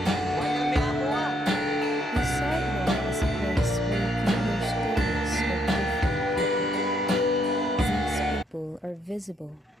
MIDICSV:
0, 0, Header, 1, 6, 480
1, 0, Start_track
1, 0, Tempo, 702576
1, 516, Time_signature, 4, 2, 24, 8
1, 5759, End_track
2, 0, Start_track
2, 0, Title_t, "Lead electric guitar"
2, 0, Program_c, 0, 29
2, 44, Note_on_c, 0, 78, 93
2, 493, Note_off_c, 0, 78, 0
2, 525, Note_on_c, 0, 76, 96
2, 744, Note_off_c, 0, 76, 0
2, 765, Note_on_c, 0, 78, 93
2, 984, Note_off_c, 0, 78, 0
2, 1007, Note_on_c, 0, 79, 89
2, 1240, Note_off_c, 0, 79, 0
2, 1243, Note_on_c, 0, 81, 105
2, 1478, Note_off_c, 0, 81, 0
2, 1481, Note_on_c, 0, 78, 96
2, 1702, Note_off_c, 0, 78, 0
2, 1721, Note_on_c, 0, 78, 96
2, 1958, Note_on_c, 0, 76, 94
2, 1966, Note_off_c, 0, 78, 0
2, 2411, Note_off_c, 0, 76, 0
2, 2438, Note_on_c, 0, 74, 104
2, 2679, Note_off_c, 0, 74, 0
2, 2682, Note_on_c, 0, 77, 92
2, 2925, Note_off_c, 0, 77, 0
2, 2933, Note_on_c, 0, 77, 103
2, 3162, Note_on_c, 0, 79, 103
2, 3173, Note_off_c, 0, 77, 0
2, 3386, Note_off_c, 0, 79, 0
2, 3389, Note_on_c, 0, 81, 113
2, 3883, Note_off_c, 0, 81, 0
2, 3886, Note_on_c, 0, 79, 111
2, 4351, Note_on_c, 0, 83, 107
2, 4376, Note_off_c, 0, 79, 0
2, 4827, Note_off_c, 0, 83, 0
2, 4835, Note_on_c, 0, 83, 112
2, 5317, Note_on_c, 0, 78, 96
2, 5331, Note_off_c, 0, 83, 0
2, 5759, Note_off_c, 0, 78, 0
2, 5759, End_track
3, 0, Start_track
3, 0, Title_t, "Steel-string acoustic guitar"
3, 0, Program_c, 1, 25
3, 28, Note_on_c, 1, 50, 90
3, 33, Note_on_c, 1, 57, 87
3, 36, Note_on_c, 1, 62, 86
3, 37, Note_on_c, 1, 66, 88
3, 40, Note_on_c, 1, 69, 90
3, 264, Note_off_c, 1, 57, 0
3, 269, Note_off_c, 1, 62, 0
3, 272, Note_off_c, 1, 50, 0
3, 272, Note_on_c, 1, 57, 62
3, 273, Note_off_c, 1, 66, 0
3, 277, Note_on_c, 1, 62, 65
3, 278, Note_off_c, 1, 69, 0
3, 281, Note_on_c, 1, 66, 68
3, 287, Note_on_c, 1, 69, 65
3, 383, Note_off_c, 1, 69, 0
3, 391, Note_off_c, 1, 66, 0
3, 391, Note_on_c, 1, 69, 58
3, 395, Note_off_c, 1, 57, 0
3, 397, Note_off_c, 1, 62, 0
3, 399, Note_on_c, 1, 66, 47
3, 406, Note_on_c, 1, 62, 44
3, 507, Note_off_c, 1, 62, 0
3, 508, Note_off_c, 1, 66, 0
3, 509, Note_on_c, 1, 50, 88
3, 512, Note_off_c, 1, 69, 0
3, 512, Note_on_c, 1, 57, 90
3, 515, Note_on_c, 1, 62, 82
3, 517, Note_on_c, 1, 66, 88
3, 520, Note_on_c, 1, 69, 91
3, 741, Note_off_c, 1, 57, 0
3, 746, Note_off_c, 1, 62, 0
3, 749, Note_on_c, 1, 57, 67
3, 750, Note_off_c, 1, 66, 0
3, 753, Note_off_c, 1, 50, 0
3, 754, Note_on_c, 1, 62, 58
3, 756, Note_off_c, 1, 69, 0
3, 758, Note_on_c, 1, 66, 59
3, 989, Note_off_c, 1, 57, 0
3, 990, Note_off_c, 1, 62, 0
3, 994, Note_on_c, 1, 50, 86
3, 997, Note_on_c, 1, 57, 98
3, 998, Note_off_c, 1, 66, 0
3, 998, Note_on_c, 1, 62, 93
3, 1003, Note_on_c, 1, 69, 95
3, 1342, Note_off_c, 1, 69, 0
3, 1350, Note_on_c, 1, 69, 49
3, 1356, Note_off_c, 1, 50, 0
3, 1357, Note_off_c, 1, 57, 0
3, 1358, Note_off_c, 1, 62, 0
3, 1360, Note_on_c, 1, 66, 52
3, 1366, Note_on_c, 1, 62, 43
3, 1579, Note_off_c, 1, 69, 0
3, 1587, Note_off_c, 1, 66, 0
3, 1587, Note_on_c, 1, 69, 61
3, 1592, Note_off_c, 1, 62, 0
3, 1595, Note_on_c, 1, 66, 50
3, 1600, Note_on_c, 1, 62, 54
3, 1702, Note_off_c, 1, 62, 0
3, 1704, Note_on_c, 1, 57, 63
3, 1708, Note_off_c, 1, 66, 0
3, 1711, Note_on_c, 1, 62, 59
3, 1712, Note_off_c, 1, 69, 0
3, 1716, Note_on_c, 1, 66, 70
3, 1721, Note_on_c, 1, 69, 80
3, 1821, Note_off_c, 1, 69, 0
3, 1827, Note_off_c, 1, 66, 0
3, 1829, Note_on_c, 1, 69, 54
3, 1831, Note_off_c, 1, 57, 0
3, 1834, Note_off_c, 1, 62, 0
3, 1835, Note_on_c, 1, 66, 50
3, 1842, Note_on_c, 1, 62, 43
3, 1946, Note_off_c, 1, 62, 0
3, 1950, Note_off_c, 1, 66, 0
3, 1950, Note_on_c, 1, 50, 85
3, 1951, Note_off_c, 1, 69, 0
3, 1954, Note_on_c, 1, 57, 85
3, 1954, Note_on_c, 1, 62, 96
3, 1959, Note_on_c, 1, 66, 94
3, 1959, Note_on_c, 1, 69, 89
3, 2180, Note_off_c, 1, 57, 0
3, 2187, Note_off_c, 1, 62, 0
3, 2188, Note_on_c, 1, 57, 64
3, 2191, Note_off_c, 1, 66, 0
3, 2194, Note_off_c, 1, 50, 0
3, 2195, Note_off_c, 1, 69, 0
3, 2195, Note_on_c, 1, 62, 62
3, 2200, Note_on_c, 1, 66, 65
3, 2203, Note_on_c, 1, 69, 74
3, 2306, Note_off_c, 1, 69, 0
3, 2313, Note_off_c, 1, 57, 0
3, 2314, Note_on_c, 1, 69, 55
3, 2315, Note_off_c, 1, 66, 0
3, 2316, Note_off_c, 1, 62, 0
3, 2323, Note_on_c, 1, 66, 58
3, 2328, Note_on_c, 1, 62, 49
3, 2436, Note_off_c, 1, 62, 0
3, 2436, Note_off_c, 1, 69, 0
3, 2438, Note_on_c, 1, 46, 85
3, 2440, Note_on_c, 1, 50, 85
3, 2440, Note_on_c, 1, 53, 86
3, 2441, Note_off_c, 1, 66, 0
3, 2442, Note_on_c, 1, 58, 89
3, 2444, Note_on_c, 1, 62, 81
3, 2449, Note_on_c, 1, 70, 97
3, 2665, Note_off_c, 1, 53, 0
3, 2674, Note_off_c, 1, 58, 0
3, 2674, Note_on_c, 1, 53, 66
3, 2677, Note_off_c, 1, 62, 0
3, 2678, Note_off_c, 1, 46, 0
3, 2679, Note_off_c, 1, 50, 0
3, 2682, Note_on_c, 1, 58, 63
3, 2683, Note_off_c, 1, 70, 0
3, 2685, Note_on_c, 1, 62, 73
3, 2692, Note_on_c, 1, 70, 71
3, 2908, Note_off_c, 1, 53, 0
3, 2910, Note_off_c, 1, 62, 0
3, 2911, Note_off_c, 1, 58, 0
3, 2911, Note_on_c, 1, 46, 85
3, 2915, Note_on_c, 1, 50, 96
3, 2916, Note_off_c, 1, 70, 0
3, 2916, Note_on_c, 1, 53, 92
3, 2919, Note_on_c, 1, 58, 93
3, 2919, Note_on_c, 1, 62, 99
3, 2924, Note_on_c, 1, 70, 95
3, 3268, Note_off_c, 1, 70, 0
3, 3273, Note_off_c, 1, 62, 0
3, 3275, Note_off_c, 1, 46, 0
3, 3276, Note_on_c, 1, 70, 63
3, 3277, Note_off_c, 1, 50, 0
3, 3277, Note_off_c, 1, 53, 0
3, 3278, Note_off_c, 1, 58, 0
3, 3281, Note_on_c, 1, 62, 52
3, 3287, Note_on_c, 1, 58, 46
3, 3290, Note_on_c, 1, 53, 45
3, 3502, Note_off_c, 1, 70, 0
3, 3506, Note_off_c, 1, 62, 0
3, 3510, Note_on_c, 1, 70, 56
3, 3513, Note_off_c, 1, 58, 0
3, 3515, Note_off_c, 1, 53, 0
3, 3515, Note_on_c, 1, 62, 60
3, 3522, Note_on_c, 1, 58, 51
3, 3523, Note_on_c, 1, 53, 47
3, 3628, Note_off_c, 1, 53, 0
3, 3630, Note_off_c, 1, 58, 0
3, 3634, Note_off_c, 1, 70, 0
3, 3636, Note_off_c, 1, 62, 0
3, 3636, Note_on_c, 1, 53, 66
3, 3638, Note_on_c, 1, 58, 66
3, 3645, Note_on_c, 1, 62, 71
3, 3649, Note_on_c, 1, 70, 73
3, 3746, Note_off_c, 1, 70, 0
3, 3754, Note_off_c, 1, 62, 0
3, 3754, Note_on_c, 1, 70, 60
3, 3757, Note_off_c, 1, 53, 0
3, 3758, Note_off_c, 1, 58, 0
3, 3762, Note_on_c, 1, 62, 47
3, 3765, Note_on_c, 1, 58, 47
3, 3771, Note_on_c, 1, 53, 47
3, 3873, Note_off_c, 1, 53, 0
3, 3875, Note_off_c, 1, 58, 0
3, 3876, Note_off_c, 1, 70, 0
3, 3877, Note_off_c, 1, 62, 0
3, 3878, Note_on_c, 1, 46, 84
3, 3880, Note_on_c, 1, 50, 78
3, 3881, Note_on_c, 1, 53, 99
3, 3883, Note_on_c, 1, 58, 87
3, 3885, Note_on_c, 1, 62, 86
3, 3890, Note_on_c, 1, 70, 96
3, 4111, Note_off_c, 1, 53, 0
3, 4114, Note_on_c, 1, 55, 66
3, 4117, Note_off_c, 1, 62, 0
3, 4118, Note_off_c, 1, 46, 0
3, 4118, Note_off_c, 1, 58, 0
3, 4119, Note_off_c, 1, 50, 0
3, 4121, Note_on_c, 1, 59, 62
3, 4124, Note_off_c, 1, 70, 0
3, 4125, Note_on_c, 1, 62, 71
3, 4128, Note_on_c, 1, 71, 64
3, 4231, Note_off_c, 1, 71, 0
3, 4236, Note_off_c, 1, 55, 0
3, 4237, Note_off_c, 1, 62, 0
3, 4239, Note_off_c, 1, 59, 0
3, 4239, Note_on_c, 1, 71, 56
3, 4245, Note_on_c, 1, 62, 53
3, 4250, Note_on_c, 1, 59, 55
3, 4256, Note_on_c, 1, 55, 52
3, 4355, Note_off_c, 1, 55, 0
3, 4358, Note_off_c, 1, 71, 0
3, 4359, Note_off_c, 1, 59, 0
3, 4359, Note_on_c, 1, 43, 81
3, 4361, Note_off_c, 1, 62, 0
3, 4363, Note_on_c, 1, 50, 92
3, 4363, Note_on_c, 1, 55, 82
3, 4367, Note_on_c, 1, 59, 86
3, 4370, Note_on_c, 1, 71, 93
3, 4371, Note_on_c, 1, 62, 86
3, 4597, Note_off_c, 1, 55, 0
3, 4598, Note_off_c, 1, 43, 0
3, 4601, Note_off_c, 1, 50, 0
3, 4601, Note_off_c, 1, 59, 0
3, 4604, Note_off_c, 1, 62, 0
3, 4604, Note_off_c, 1, 71, 0
3, 4605, Note_on_c, 1, 55, 56
3, 4609, Note_on_c, 1, 59, 67
3, 4614, Note_on_c, 1, 62, 65
3, 4617, Note_on_c, 1, 71, 65
3, 4832, Note_off_c, 1, 55, 0
3, 4836, Note_off_c, 1, 59, 0
3, 4836, Note_off_c, 1, 71, 0
3, 4837, Note_on_c, 1, 43, 83
3, 4837, Note_on_c, 1, 50, 82
3, 4838, Note_off_c, 1, 62, 0
3, 4840, Note_on_c, 1, 55, 92
3, 4844, Note_on_c, 1, 59, 88
3, 4845, Note_on_c, 1, 71, 93
3, 4846, Note_on_c, 1, 62, 105
3, 5189, Note_off_c, 1, 71, 0
3, 5192, Note_off_c, 1, 62, 0
3, 5197, Note_off_c, 1, 59, 0
3, 5197, Note_on_c, 1, 71, 55
3, 5198, Note_off_c, 1, 43, 0
3, 5198, Note_off_c, 1, 50, 0
3, 5199, Note_off_c, 1, 55, 0
3, 5201, Note_on_c, 1, 62, 55
3, 5205, Note_on_c, 1, 59, 53
3, 5212, Note_on_c, 1, 55, 46
3, 5316, Note_off_c, 1, 62, 0
3, 5318, Note_off_c, 1, 71, 0
3, 5321, Note_off_c, 1, 59, 0
3, 5321, Note_on_c, 1, 50, 80
3, 5322, Note_off_c, 1, 55, 0
3, 5324, Note_on_c, 1, 62, 87
3, 5325, Note_on_c, 1, 57, 88
3, 5326, Note_on_c, 1, 66, 91
3, 5329, Note_on_c, 1, 69, 92
3, 5427, Note_off_c, 1, 69, 0
3, 5436, Note_on_c, 1, 69, 58
3, 5437, Note_off_c, 1, 66, 0
3, 5440, Note_off_c, 1, 50, 0
3, 5441, Note_off_c, 1, 62, 0
3, 5442, Note_off_c, 1, 57, 0
3, 5445, Note_on_c, 1, 66, 56
3, 5451, Note_on_c, 1, 62, 52
3, 5557, Note_off_c, 1, 69, 0
3, 5559, Note_off_c, 1, 62, 0
3, 5562, Note_off_c, 1, 66, 0
3, 5562, Note_on_c, 1, 57, 65
3, 5567, Note_on_c, 1, 62, 66
3, 5571, Note_on_c, 1, 66, 65
3, 5576, Note_on_c, 1, 69, 69
3, 5668, Note_off_c, 1, 69, 0
3, 5675, Note_off_c, 1, 66, 0
3, 5676, Note_on_c, 1, 69, 54
3, 5681, Note_off_c, 1, 57, 0
3, 5683, Note_off_c, 1, 62, 0
3, 5683, Note_on_c, 1, 66, 52
3, 5691, Note_on_c, 1, 62, 43
3, 5759, Note_off_c, 1, 62, 0
3, 5759, Note_off_c, 1, 66, 0
3, 5759, Note_off_c, 1, 69, 0
3, 5759, End_track
4, 0, Start_track
4, 0, Title_t, "Tonewheel organ"
4, 0, Program_c, 2, 16
4, 0, Note_on_c, 2, 54, 65
4, 0, Note_on_c, 2, 57, 61
4, 0, Note_on_c, 2, 62, 61
4, 0, Note_on_c, 2, 69, 66
4, 499, Note_off_c, 2, 62, 0
4, 509, Note_on_c, 2, 64, 60
4, 2410, Note_off_c, 2, 57, 0
4, 2410, Note_off_c, 2, 69, 0
4, 2413, Note_off_c, 2, 54, 0
4, 2415, Note_off_c, 2, 64, 0
4, 2430, Note_on_c, 2, 58, 64
4, 2431, Note_on_c, 2, 70, 78
4, 2432, Note_on_c, 2, 53, 68
4, 2433, Note_on_c, 2, 62, 67
4, 4097, Note_off_c, 2, 58, 0
4, 4097, Note_off_c, 2, 70, 0
4, 4098, Note_off_c, 2, 53, 0
4, 4116, Note_on_c, 2, 59, 63
4, 4118, Note_on_c, 2, 71, 84
4, 4123, Note_on_c, 2, 55, 73
4, 5306, Note_off_c, 2, 59, 0
4, 5306, Note_off_c, 2, 71, 0
4, 5309, Note_off_c, 2, 55, 0
4, 5320, Note_on_c, 2, 57, 62
4, 5323, Note_on_c, 2, 69, 77
4, 5325, Note_on_c, 2, 54, 71
4, 5759, Note_off_c, 2, 54, 0
4, 5759, Note_off_c, 2, 57, 0
4, 5759, Note_off_c, 2, 62, 0
4, 5759, Note_off_c, 2, 69, 0
4, 5759, End_track
5, 0, Start_track
5, 0, Title_t, "Picked electric bass"
5, 0, Program_c, 3, 34
5, 0, Note_on_c, 3, 42, 101
5, 204, Note_off_c, 3, 42, 0
5, 274, Note_on_c, 3, 50, 89
5, 491, Note_off_c, 3, 50, 0
5, 514, Note_on_c, 3, 50, 106
5, 1378, Note_off_c, 3, 50, 0
5, 1476, Note_on_c, 3, 36, 105
5, 2124, Note_off_c, 3, 36, 0
5, 2197, Note_on_c, 3, 38, 90
5, 2413, Note_off_c, 3, 38, 0
5, 2437, Note_on_c, 3, 34, 108
5, 3300, Note_off_c, 3, 34, 0
5, 3396, Note_on_c, 3, 38, 98
5, 4043, Note_off_c, 3, 38, 0
5, 4116, Note_on_c, 3, 31, 86
5, 4332, Note_off_c, 3, 31, 0
5, 4353, Note_on_c, 3, 43, 100
5, 5218, Note_off_c, 3, 43, 0
5, 5319, Note_on_c, 3, 38, 101
5, 5759, Note_off_c, 3, 38, 0
5, 5759, End_track
6, 0, Start_track
6, 0, Title_t, "Drums"
6, 37, Note_on_c, 9, 54, 95
6, 39, Note_on_c, 9, 51, 111
6, 45, Note_on_c, 9, 38, 116
6, 106, Note_off_c, 9, 54, 0
6, 107, Note_off_c, 9, 51, 0
6, 113, Note_off_c, 9, 38, 0
6, 280, Note_on_c, 9, 51, 84
6, 349, Note_off_c, 9, 51, 0
6, 517, Note_on_c, 9, 36, 109
6, 517, Note_on_c, 9, 51, 99
6, 585, Note_off_c, 9, 36, 0
6, 585, Note_off_c, 9, 51, 0
6, 757, Note_on_c, 9, 51, 79
6, 825, Note_off_c, 9, 51, 0
6, 996, Note_on_c, 9, 54, 93
6, 997, Note_on_c, 9, 51, 117
6, 1003, Note_on_c, 9, 38, 117
6, 1064, Note_off_c, 9, 54, 0
6, 1065, Note_off_c, 9, 51, 0
6, 1072, Note_off_c, 9, 38, 0
6, 1238, Note_on_c, 9, 51, 79
6, 1307, Note_off_c, 9, 51, 0
6, 1475, Note_on_c, 9, 51, 103
6, 1477, Note_on_c, 9, 36, 84
6, 1543, Note_off_c, 9, 51, 0
6, 1545, Note_off_c, 9, 36, 0
6, 1715, Note_on_c, 9, 51, 75
6, 1783, Note_off_c, 9, 51, 0
6, 1956, Note_on_c, 9, 51, 97
6, 1960, Note_on_c, 9, 54, 92
6, 1962, Note_on_c, 9, 38, 112
6, 2024, Note_off_c, 9, 51, 0
6, 2029, Note_off_c, 9, 54, 0
6, 2031, Note_off_c, 9, 38, 0
6, 2198, Note_on_c, 9, 36, 81
6, 2198, Note_on_c, 9, 51, 78
6, 2266, Note_off_c, 9, 36, 0
6, 2267, Note_off_c, 9, 51, 0
6, 2438, Note_on_c, 9, 36, 108
6, 2438, Note_on_c, 9, 51, 104
6, 2506, Note_off_c, 9, 36, 0
6, 2506, Note_off_c, 9, 51, 0
6, 2674, Note_on_c, 9, 51, 79
6, 2742, Note_off_c, 9, 51, 0
6, 2910, Note_on_c, 9, 51, 99
6, 2917, Note_on_c, 9, 38, 121
6, 2923, Note_on_c, 9, 54, 99
6, 2979, Note_off_c, 9, 51, 0
6, 2985, Note_off_c, 9, 38, 0
6, 2992, Note_off_c, 9, 54, 0
6, 3154, Note_on_c, 9, 51, 78
6, 3223, Note_off_c, 9, 51, 0
6, 3392, Note_on_c, 9, 51, 105
6, 3396, Note_on_c, 9, 36, 93
6, 3460, Note_off_c, 9, 51, 0
6, 3464, Note_off_c, 9, 36, 0
6, 3633, Note_on_c, 9, 51, 78
6, 3701, Note_off_c, 9, 51, 0
6, 3875, Note_on_c, 9, 51, 112
6, 3881, Note_on_c, 9, 38, 121
6, 3882, Note_on_c, 9, 54, 96
6, 3943, Note_off_c, 9, 51, 0
6, 3949, Note_off_c, 9, 38, 0
6, 3950, Note_off_c, 9, 54, 0
6, 4115, Note_on_c, 9, 51, 79
6, 4116, Note_on_c, 9, 36, 98
6, 4183, Note_off_c, 9, 51, 0
6, 4185, Note_off_c, 9, 36, 0
6, 4353, Note_on_c, 9, 51, 107
6, 4421, Note_off_c, 9, 51, 0
6, 4598, Note_on_c, 9, 51, 83
6, 4667, Note_off_c, 9, 51, 0
6, 4838, Note_on_c, 9, 51, 115
6, 4840, Note_on_c, 9, 54, 91
6, 4844, Note_on_c, 9, 38, 124
6, 4907, Note_off_c, 9, 51, 0
6, 4908, Note_off_c, 9, 54, 0
6, 4913, Note_off_c, 9, 38, 0
6, 5078, Note_on_c, 9, 51, 89
6, 5147, Note_off_c, 9, 51, 0
6, 5320, Note_on_c, 9, 36, 95
6, 5322, Note_on_c, 9, 51, 108
6, 5388, Note_off_c, 9, 36, 0
6, 5390, Note_off_c, 9, 51, 0
6, 5562, Note_on_c, 9, 51, 86
6, 5631, Note_off_c, 9, 51, 0
6, 5759, End_track
0, 0, End_of_file